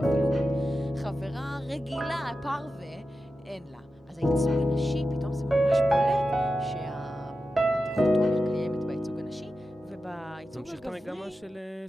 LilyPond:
<<
  \new Staff \with { instrumentName = "Grand piano" } { \time 9/8 \key cis \minor \tempo 4. = 48 << { r2 <e'' b'' dis''' gis'''>2~ <e'' b'' dis''' gis'''>8 | r1 r8 | r1 r8 | } \\ { cis''2. r4. | r4. cis''16 e''16 gis''8 fis''4. e''8 | dis''1 r8 | } >> }
  \new Staff \with { instrumentName = "Grand piano" } { \time 9/8 \key cis \minor <cis, e b dis' gis'>1~ <cis, e b dis' gis'>8 | <cis, e b dis' gis'>1~ <cis, e b dis' gis'>8 | <gis, dis b dis' fis'>1~ <gis, dis b dis' fis'>8 | }
>>